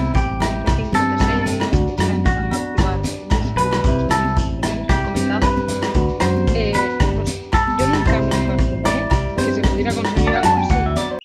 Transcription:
Already playing: fingered electric bass C2, nylon-string guitar C3 C4 E4, clean electric guitar E4
0.02 high conga, shekere
0.14 fingered electric bass A1, clean electric guitar G4, muted nylon-string guitar stroke, kick, shekere
0.40 nylon-string guitar E4, cross-stick, closed hi-hat, high conga, low conga, low agogo, shekere
0.66 fingered electric bass C2, nylon-string guitar G2, muted nylon-string guitar stroke, kick, cross-stick, low agogo, shekere
0.83 shekere
0.92 fingered electric bass G2, nylon-string guitar C4, clean electric guitar A4, closed hi-hat, high conga, low conga, shekere
1.09 shekere
1.19 nylon-string guitar B2, kick, cross-stick, low agogo, shekere
1.34 high conga, shekere
1.45 nylon-string guitar C3, closed hi-hat, low conga, shekere
1.60 cross-stick, low agogo
1.71 fingered electric bass D2, nylon-string guitar D3 D4 F#4, kick, shekere
1.87 shekere
1.98 fingered electric bass F#2, nylon-string guitar F#4, cross-stick, closed hi-hat, low conga, low agogo, shekere
2.13 high conga, shekere
2.25 fingered electric bass A1, nylon-string guitar A3, clean electric guitar F#4, kick, shekere
2.51 nylon-string guitar D4, closed hi-hat, high conga, low conga, low agogo
2.77 fingered electric bass G1, nylon-string guitar G2 B3 D4 G4, muted clean electric guitar stroke, kick, cross-stick, low agogo, shekere
2.92 shekere
3.04 nylon-string guitar D4, closed hi-hat, high conga, low conga, shekere
3.19 shekere
3.30 nylon-string guitar A2, kick, cross-stick, low agogo, shekere
3.45 high conga, shekere
3.56 fingered electric bass B1, nylon-string guitar B2, clean electric guitar B4, closed hi-hat, low conga
3.71 cross-stick, low agogo
3.84 fingered electric bass C2, nylon-string guitar C3 G3 C4 E4, kick, shekere
4.00 shekere
4.09 fingered electric bass C2, nylon-string guitar C4, clean electric guitar A4, cross-stick, closed hi-hat, low conga, low agogo, shekere
4.25 high conga, shekere
4.36 fingered electric bass A1, nylon-string guitar E3, kick, shekere
4.63 nylon-string guitar E4, cross-stick, closed hi-hat, high conga, low conga, low agogo, shekere
4.89 fingered electric bass C2, nylon-string guitar G2 G3, clean electric guitar G4, kick, cross-stick, low agogo, shekere
5.04 shekere
5.15 fingered electric bass G2, nylon-string guitar C4, closed hi-hat, high conga, low conga, shekere
5.31 shekere
5.41 nylon-string guitar E3, clean electric guitar B4, kick, cross-stick, low agogo, shekere
5.56 high conga, shekere
5.68 nylon-string guitar G3, closed hi-hat, low conga, shekere
5.82 cross-stick, low agogo
5.94 fingered electric bass D2, nylon-string guitar D3 D4 F#4, kick, shekere
6.09 shekere
6.20 fingered electric bass F#2, nylon-string guitar F#4, clean electric guitar C5, cross-stick, closed hi-hat, low conga, low agogo, shekere
6.36 high conga, shekere
6.47 fingered electric bass A1, nylon-string guitar A3, kick, shekere
6.63 shekere
6.73 nylon-string guitar F#4, clean electric guitar B4, closed hi-hat, high conga, low conga, low agogo, shekere
6.90 shekere
7.00 fingered electric bass G1, nylon-string guitar G2 B3 D4 G4, kick, cross-stick, low agogo, shekere
7.16 shekere
7.27 closed hi-hat, high conga, low conga, shekere
7.43 shekere
7.52 nylon-string guitar D3, clean electric guitar A4, kick, cross-stick, low agogo, shekere
7.67 high conga, shekere
7.79 fingered electric bass G1, nylon-string guitar G4, closed hi-hat, low conga, shekere
7.93 cross-stick, low agogo, shekere
8.05 fingered electric bass C2, nylon-string guitar C3 G3 C4 E4, clean electric guitar C5, kick, shekere
8.21 shekere
8.31 fingered electric bass C2, nylon-string guitar C4, cross-stick, closed hi-hat, low conga, low agogo, shekere
8.48 high conga, shekere
8.58 fingered electric bass A1, nylon-string guitar E3, kick, shekere
8.84 nylon-string guitar E4, clean electric guitar D5, cross-stick, closed hi-hat, high conga, low conga, low agogo, shekere
9.10 fingered electric bass C2, nylon-string guitar G2 G3, kick, cross-stick, low agogo, shekere
9.29 shekere
9.36 fingered electric bass G2, nylon-string guitar C4, clean electric guitar C5, closed hi-hat, high conga, low conga, shekere
9.53 shekere
9.63 nylon-string guitar E3, kick, cross-stick, low agogo, shekere
9.78 high conga, shekere
9.90 nylon-string guitar G3, closed hi-hat, low conga, shekere
10.05 cross-stick, low agogo
10.15 fingered electric bass D2, nylon-string guitar D3 D4 F#4, kick, shekere
10.27 clean electric guitar D5
10.33 clean electric guitar F#5, shekere
10.43 fingered electric bass F#2, nylon-string guitar F#4, clean electric guitar A5, cross-stick, closed hi-hat, low conga, low agogo, shekere
10.57 clean electric guitar G5, high conga, shekere
10.70 fingered electric bass D2, nylon-string guitar E3, clean electric guitar F#5, kick, shekere
10.86 clean electric guitar E5
10.96 nylon-string guitar F#3, clean electric guitar D5, closed hi-hat, high conga, low conga, low agogo, shekere
11.11 clean electric guitar C5

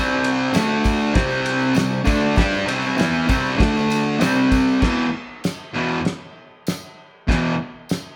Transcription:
Already playing: distorted electric guitar C3 G3 C4
0.23 ride, tambourine
0.52 distorted electric guitar D3 A3 D4, snare, ride, tambourine
0.84 kick, ride, tambourine
0.98 tambourine
1.14 distorted electric guitar C3 G3 C4, kick, snare, ride, tambourine
1.30 tambourine
1.46 ride
1.60 tambourine
1.75 distorted electric guitar C3 G3, snare, ride, tambourine
2.04 distorted electric guitar D3 A3 D4, kick, ride, tambourine
2.36 distorted electric guitar G3 D4 G4, kick, snare, ride, tambourine
2.51 tambourine
2.66 distorted electric guitar C3 G3 C4, ride
2.82 tambourine
2.97 distorted electric guitar E3 B3 E4, snare, ride, tambourine
3.13 tambourine
3.28 distorted electric guitar C3 G3 C4, kick, ride, tambourine
3.44 tambourine
3.58 distorted electric guitar D3 A3 D4, kick, snare, ride, tambourine
3.75 tambourine
3.90 ride, tambourine
4.20 distorted electric guitar C3 G3 C4, snare, ride, tambourine
4.52 kick, ride, tambourine
4.68 tambourine
4.81 distorted electric guitar E2 B2 E3, kick, snare, crash
5.44 snare, tambourine, crash
5.73 distorted electric guitar E2 B2 E3
6.05 snare, crash
6.67 snare, tambourine, crash
7.27 distorted electric guitar E2 B2 E3, kick, snare, crash
7.89 snare, tambourine, crash

